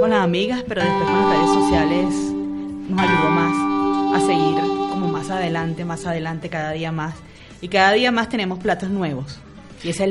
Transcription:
Already playing: xiao B4, dizi B4
0.80 guzheng G3, xiao G4, dizi G4
1.07 guzheng D4
2.98 guzheng G3
3.02 guzheng D4, xiao G4
3.07 guzheng G4, dizi G4

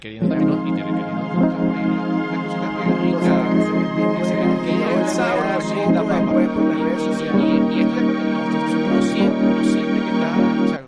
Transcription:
0.22 reed electric piano F3 G#3
0.26 reed electric piano C4, string machine D#4 G#4 F5 C6
0.31 reed electric piano D#4
1.34 reed electric piano F3 G#3
1.40 reed electric piano C4 D#4
2.86 reed electric piano F3 G#3 C4
2.91 reed electric piano F4
3.22 reed electric piano F3 G#3
3.26 reed electric piano C4, string machine D#5
3.31 reed electric piano D#4
4.34 reed electric piano F3 G#3
4.40 reed electric piano C4 F4
5.86 reed electric piano F3 G#3 C4
5.91 reed electric piano D#4
6.21 reed electric piano G3 A#3, string machine G5 C#6
6.26 reed electric piano C#4, string machine A#4
6.30 reed electric piano D#4
7.34 reed electric piano G3 A#3
7.40 reed electric piano C#4 D#4
8.86 reed electric piano G3 A#3 C#4
8.91 reed electric piano F4
9.21 reed electric piano G3 A#3
9.27 reed electric piano C#4 D#4
10.36 reed electric piano G3 A#3 C#4
10.40 reed electric piano F4

